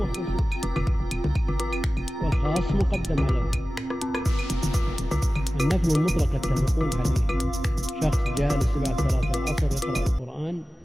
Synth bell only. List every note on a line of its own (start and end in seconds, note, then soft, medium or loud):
0.63 0.69 F4 medium
0.76 0.81 F4 loud
1.48 1.53 F4 medium
1.60 1.65 F4 loud
2.32 2.38 F4 medium
2.45 2.50 F4 loud
3.18 3.23 F4 medium
3.29 3.35 F4 loud
3.90 3.95 F4 medium
4.02 4.10 C4 medium
4.14 4.22 F4 medium
4.26 4.31 F4 loud
4.74 4.83 F4 loud
5.11 5.16 F4 loud
5.60 5.67 F4 loud
5.95 6.01 F4 loud
6.43 6.52 F4 loud
6.81 6.86 F4 loud
7.29 7.36 F4 loud
7.64 7.70 F4 loud
8.13 8.21 F4 loud
8.50 8.55 F4 loud
8.98 9.06 F4 loud
9.34 9.40 F4 loud
9.82 9.91 F4 loud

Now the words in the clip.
وخصوص والخاص مقدم على العام النفل المطلق يتفقون عليه. شخص جالس بعد صلاة العصر يقرأ القرآن